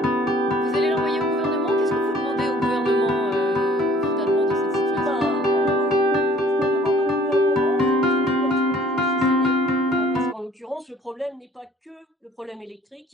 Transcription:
0, 0, Header, 1, 2, 480
1, 0, Start_track
1, 0, Tempo, 470588
1, 37, Time_signature, 11, 3, 24, 8
1, 10545, End_track
2, 0, Start_track
2, 0, Title_t, "Harp"
2, 0, Program_c, 0, 46
2, 0, Note_on_c, 0, 61, 54
2, 0, Note_on_c, 0, 64, 64
2, 0, Note_on_c, 0, 67, 58
2, 0, Note_on_c, 0, 69, 59
2, 37, Note_on_c, 0, 59, 75
2, 271, Note_off_c, 0, 67, 0
2, 275, Note_on_c, 0, 67, 61
2, 511, Note_off_c, 0, 59, 0
2, 515, Note_on_c, 0, 59, 62
2, 748, Note_off_c, 0, 67, 0
2, 752, Note_on_c, 0, 67, 69
2, 986, Note_off_c, 0, 59, 0
2, 990, Note_on_c, 0, 59, 65
2, 1227, Note_off_c, 0, 64, 0
2, 1231, Note_on_c, 0, 64, 63
2, 1318, Note_off_c, 0, 69, 0
2, 1470, Note_on_c, 0, 62, 65
2, 1531, Note_off_c, 0, 61, 0
2, 1706, Note_off_c, 0, 67, 0
2, 1710, Note_on_c, 0, 67, 60
2, 1944, Note_off_c, 0, 59, 0
2, 1948, Note_on_c, 0, 59, 55
2, 2186, Note_off_c, 0, 67, 0
2, 2190, Note_on_c, 0, 67, 60
2, 2427, Note_off_c, 0, 59, 0
2, 2431, Note_on_c, 0, 59, 61
2, 2667, Note_off_c, 0, 59, 0
2, 2671, Note_on_c, 0, 59, 68
2, 2908, Note_off_c, 0, 67, 0
2, 2912, Note_on_c, 0, 67, 65
2, 3143, Note_off_c, 0, 59, 0
2, 3147, Note_on_c, 0, 59, 64
2, 3383, Note_off_c, 0, 67, 0
2, 3387, Note_on_c, 0, 67, 62
2, 3620, Note_off_c, 0, 59, 0
2, 3624, Note_on_c, 0, 59, 60
2, 3863, Note_off_c, 0, 64, 0
2, 3868, Note_on_c, 0, 64, 57
2, 4105, Note_off_c, 0, 62, 0
2, 4109, Note_on_c, 0, 62, 62
2, 4348, Note_off_c, 0, 67, 0
2, 4352, Note_on_c, 0, 67, 55
2, 4588, Note_off_c, 0, 59, 0
2, 4592, Note_on_c, 0, 59, 51
2, 4830, Note_off_c, 0, 67, 0
2, 4834, Note_on_c, 0, 67, 59
2, 5066, Note_off_c, 0, 59, 0
2, 5070, Note_on_c, 0, 59, 59
2, 5311, Note_off_c, 0, 62, 0
2, 5315, Note_on_c, 0, 62, 74
2, 5545, Note_off_c, 0, 67, 0
2, 5549, Note_on_c, 0, 67, 68
2, 5782, Note_off_c, 0, 62, 0
2, 5787, Note_on_c, 0, 62, 75
2, 6022, Note_off_c, 0, 67, 0
2, 6026, Note_on_c, 0, 67, 71
2, 6261, Note_off_c, 0, 62, 0
2, 6265, Note_on_c, 0, 62, 64
2, 6505, Note_off_c, 0, 67, 0
2, 6509, Note_on_c, 0, 67, 59
2, 6531, Note_off_c, 0, 64, 0
2, 6743, Note_off_c, 0, 62, 0
2, 6747, Note_on_c, 0, 62, 69
2, 6987, Note_off_c, 0, 67, 0
2, 6991, Note_on_c, 0, 67, 64
2, 7227, Note_off_c, 0, 62, 0
2, 7231, Note_on_c, 0, 62, 62
2, 7461, Note_off_c, 0, 67, 0
2, 7465, Note_on_c, 0, 67, 68
2, 7705, Note_off_c, 0, 59, 0
2, 7709, Note_on_c, 0, 59, 67
2, 7949, Note_on_c, 0, 60, 78
2, 8011, Note_off_c, 0, 59, 0
2, 8188, Note_on_c, 0, 65, 66
2, 8427, Note_off_c, 0, 60, 0
2, 8431, Note_on_c, 0, 60, 73
2, 8671, Note_off_c, 0, 65, 0
2, 8675, Note_on_c, 0, 65, 69
2, 8909, Note_off_c, 0, 60, 0
2, 8913, Note_on_c, 0, 60, 66
2, 9151, Note_off_c, 0, 65, 0
2, 9155, Note_on_c, 0, 65, 74
2, 9392, Note_off_c, 0, 60, 0
2, 9397, Note_on_c, 0, 60, 78
2, 9631, Note_off_c, 0, 65, 0
2, 9635, Note_on_c, 0, 65, 65
2, 9866, Note_off_c, 0, 67, 0
2, 9871, Note_off_c, 0, 60, 0
2, 9875, Note_on_c, 0, 60, 62
2, 10086, Note_off_c, 0, 62, 0
2, 10110, Note_off_c, 0, 65, 0
2, 10115, Note_on_c, 0, 65, 72
2, 10354, Note_on_c, 0, 59, 67
2, 10416, Note_off_c, 0, 60, 0
2, 10545, Note_off_c, 0, 59, 0
2, 10545, Note_off_c, 0, 65, 0
2, 10545, End_track
0, 0, End_of_file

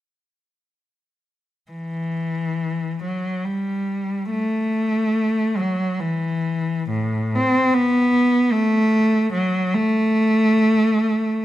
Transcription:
0, 0, Header, 1, 2, 480
1, 0, Start_track
1, 0, Tempo, 500000
1, 10989, End_track
2, 0, Start_track
2, 0, Title_t, "Cello"
2, 0, Program_c, 0, 42
2, 1647, Note_on_c, 0, 52, 38
2, 2873, Note_off_c, 0, 52, 0
2, 2908, Note_on_c, 0, 54, 40
2, 3305, Note_on_c, 0, 55, 41
2, 3314, Note_off_c, 0, 54, 0
2, 4130, Note_on_c, 0, 57, 51
2, 4136, Note_off_c, 0, 55, 0
2, 5329, Note_off_c, 0, 57, 0
2, 5345, Note_on_c, 0, 54, 45
2, 5748, Note_off_c, 0, 54, 0
2, 5758, Note_on_c, 0, 52, 44
2, 6615, Note_on_c, 0, 45, 43
2, 6618, Note_off_c, 0, 52, 0
2, 7036, Note_off_c, 0, 45, 0
2, 7056, Note_on_c, 0, 60, 59
2, 7431, Note_off_c, 0, 60, 0
2, 7433, Note_on_c, 0, 59, 65
2, 8178, Note_off_c, 0, 59, 0
2, 8178, Note_on_c, 0, 57, 65
2, 8942, Note_off_c, 0, 57, 0
2, 8954, Note_on_c, 0, 54, 56
2, 9336, Note_off_c, 0, 54, 0
2, 9349, Note_on_c, 0, 57, 65
2, 10989, Note_off_c, 0, 57, 0
2, 10989, End_track
0, 0, End_of_file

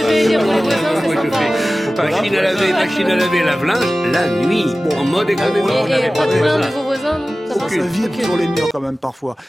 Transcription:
0, 0, Header, 1, 2, 480
1, 0, Start_track
1, 0, Key_signature, -1, "minor"
1, 0, Tempo, 621762
1, 551, Time_signature, 4, 2, 24, 8
1, 4384, Tempo, 640342
1, 6655, End_track
2, 0, Start_track
2, 0, Title_t, "Twelve-string acoustic guitar"
2, 0, Program_c, 0, 25
2, 0, Note_on_c, 0, 38, 71
2, 0, Note_on_c, 0, 45, 53
2, 0, Note_on_c, 0, 50, 59
2, 0, Note_on_c, 0, 57, 35
2, 0, Note_on_c, 0, 69, 91
2, 65, Note_on_c, 0, 65, 80
2, 305, Note_off_c, 0, 57, 0
2, 314, Note_on_c, 0, 57, 47
2, 487, Note_off_c, 0, 65, 0
2, 496, Note_on_c, 0, 65, 63
2, 525, Note_off_c, 0, 57, 0
2, 541, Note_off_c, 0, 69, 0
2, 542, Note_off_c, 0, 38, 0
2, 544, Note_on_c, 0, 64, 90
2, 551, Note_on_c, 0, 38, 71
2, 555, Note_off_c, 0, 45, 0
2, 801, Note_on_c, 0, 57, 45
2, 1016, Note_off_c, 0, 50, 0
2, 1025, Note_on_c, 0, 50, 67
2, 1035, Note_off_c, 0, 65, 0
2, 1038, Note_on_c, 0, 62, 90
2, 1266, Note_off_c, 0, 57, 0
2, 1276, Note_on_c, 0, 57, 45
2, 1513, Note_off_c, 0, 64, 0
2, 1513, Note_on_c, 0, 45, 55
2, 1750, Note_off_c, 0, 57, 0
2, 1759, Note_on_c, 0, 57, 42
2, 1984, Note_off_c, 0, 62, 0
2, 1994, Note_on_c, 0, 62, 81
2, 2222, Note_off_c, 0, 57, 0
2, 2231, Note_on_c, 0, 57, 47
2, 2442, Note_off_c, 0, 57, 0
2, 2465, Note_off_c, 0, 38, 0
2, 2466, Note_off_c, 0, 50, 0
2, 2468, Note_on_c, 0, 41, 74
2, 2470, Note_off_c, 0, 45, 0
2, 2471, Note_off_c, 0, 62, 0
2, 2474, Note_on_c, 0, 53, 55
2, 2477, Note_on_c, 0, 60, 83
2, 2707, Note_off_c, 0, 53, 0
2, 2716, Note_on_c, 0, 53, 51
2, 2895, Note_on_c, 0, 65, 74
2, 2931, Note_off_c, 0, 53, 0
2, 2940, Note_on_c, 0, 53, 65
2, 2949, Note_on_c, 0, 67, 96
2, 3183, Note_off_c, 0, 65, 0
2, 3192, Note_on_c, 0, 65, 92
2, 3373, Note_off_c, 0, 60, 0
2, 3422, Note_on_c, 0, 48, 58
2, 3665, Note_on_c, 0, 55, 43
2, 3666, Note_off_c, 0, 67, 0
2, 3778, Note_off_c, 0, 65, 0
2, 3787, Note_on_c, 0, 65, 87
2, 3901, Note_off_c, 0, 55, 0
2, 3910, Note_on_c, 0, 55, 47
2, 4151, Note_on_c, 0, 67, 84
2, 4353, Note_off_c, 0, 53, 0
2, 4355, Note_off_c, 0, 41, 0
2, 4355, Note_off_c, 0, 48, 0
2, 4386, Note_off_c, 0, 65, 0
2, 4386, Note_on_c, 0, 48, 72
2, 4735, Note_off_c, 0, 67, 0
2, 4738, Note_on_c, 0, 69, 85
2, 4855, Note_off_c, 0, 48, 0
2, 4858, Note_on_c, 0, 46, 65
2, 5090, Note_off_c, 0, 69, 0
2, 5093, Note_on_c, 0, 67, 79
2, 5094, Note_off_c, 0, 46, 0
2, 5103, Note_on_c, 0, 48, 58
2, 5332, Note_off_c, 0, 67, 0
2, 5334, Note_on_c, 0, 38, 60
2, 5335, Note_off_c, 0, 55, 0
2, 5337, Note_off_c, 0, 48, 0
2, 5340, Note_on_c, 0, 50, 43
2, 5343, Note_on_c, 0, 65, 64
2, 5347, Note_on_c, 0, 57, 42
2, 5571, Note_off_c, 0, 57, 0
2, 5580, Note_on_c, 0, 57, 43
2, 5812, Note_off_c, 0, 50, 0
2, 5821, Note_on_c, 0, 50, 62
2, 6064, Note_off_c, 0, 57, 0
2, 6073, Note_on_c, 0, 57, 47
2, 6282, Note_off_c, 0, 57, 0
2, 6301, Note_on_c, 0, 67, 100
2, 6307, Note_off_c, 0, 38, 0
2, 6308, Note_off_c, 0, 50, 0
2, 6310, Note_off_c, 0, 65, 0
2, 6310, Note_on_c, 0, 40, 70
2, 6543, Note_off_c, 0, 67, 0
2, 6548, Note_on_c, 0, 70, 94
2, 6655, Note_off_c, 0, 40, 0
2, 6655, Note_off_c, 0, 70, 0
2, 6655, End_track
0, 0, End_of_file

